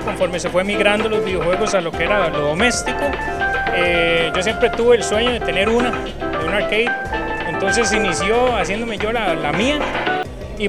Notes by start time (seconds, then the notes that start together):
Already playing: C4 E4 G4 A#4
0.07 G2, cross-stick
0.20 closed hi-hat, low conga
0.34 G2, closed hi-hat, high conga
0.46 kick, closed hi-hat
0.61 high conga
0.73 C4 E4 A4, closed hi-hat
0.87 C2, closed hi-hat, high conga
1.00 kick, cross-stick, closed hi-hat
1.13 E2 C4 E4 A4
1.26 closed hi-hat, high conga, low conga
1.41 cross-stick, closed hi-hat
1.53 F2 C4 F4 G4, kick, closed hi-hat
1.67 cross-stick
1.80 closed hi-hat, high conga
1.93 F2 C4 F4 G4, closed hi-hat
2.06 C5, kick, closed hi-hat
2.20 C2, cross-stick
2.33 D5, closed hi-hat, low conga
2.47 C2, closed hi-hat
2.59 F5, kick, closed hi-hat
2.74 high conga
2.86 C4 F4 G4 A5, closed hi-hat
2.95 A5
3.00 F2 A5, closed hi-hat, high conga
3.10 A5, kick, closed hi-hat
3.19 A5
3.25 F3 C4 F4 G4 A5
3.40 G5, closed hi-hat, high conga, low conga
3.49 G5
3.54 G5, cross-stick, closed hi-hat
3.63 F2 G5, kick, closed hi-hat
3.67 C4 F4 A#4 G5
3.78 G5, cross-stick
3.93 F5, closed hi-hat, high conga
4.03 F5
4.07 F2 C4 F4 G4, closed hi-hat
4.11 F5
4.18 F5, kick, closed hi-hat
4.24 F5
4.34 C2 F5, cross-stick
4.42 F5
4.46 F5, closed hi-hat, low conga
4.57 F5, closed hi-hat
4.61 C2 F5
4.73 kick, closed hi-hat
4.87 high conga
5.00 C4 F4 G4, closed hi-hat
5.14 F2, closed hi-hat, high conga
5.26 kick, cross-stick, closed hi-hat
5.41 G2 C4 F4 G4
5.52 closed hi-hat, high conga, low conga
5.66 cross-stick, closed hi-hat
5.79 C2 C4 E4 G4, kick, closed hi-hat
5.93 cross-stick
6.06 closed hi-hat, high conga
6.20 C2 C4 E4 G4, closed hi-hat
6.32 D5, kick, closed hi-hat
6.47 G2, cross-stick
6.60 E5, closed hi-hat, low conga
6.74 G2, closed hi-hat
6.86 G5, kick, closed hi-hat
7.01 high conga
7.13 C4 E4 A#4 A5, closed hi-hat
7.22 A5
7.27 C2 A5, closed hi-hat, high conga
7.37 A5, kick, closed hi-hat
7.45 A5
7.53 C3 C4 E4 G4 A5
7.67 G5, closed hi-hat, high conga
7.75 G5
7.81 G5, cross-stick, closed hi-hat
7.91 C2 C4 E4 A4 G5, kick, closed hi-hat, low conga
7.98 G5
8.05 G5, cross-stick
8.20 D5, closed hi-hat, high conga
8.33 C2 C4 E4 A#4, closed hi-hat
8.47 kick, closed hi-hat
8.60 G2, cross-stick
8.74 closed hi-hat, low conga
8.87 G2, closed hi-hat, high conga
9.00 kick, closed hi-hat
9.15 high conga
9.26 C4 E4 G4, closed hi-hat
9.41 C2, closed hi-hat, high conga
9.53 A1 C5, kick, snare
9.67 C4 E4 G4
9.80 G1 D5, snare, high conga, low conga
9.94 snare
10.06 G1 A3 D4 F#4 F#5, kick, crash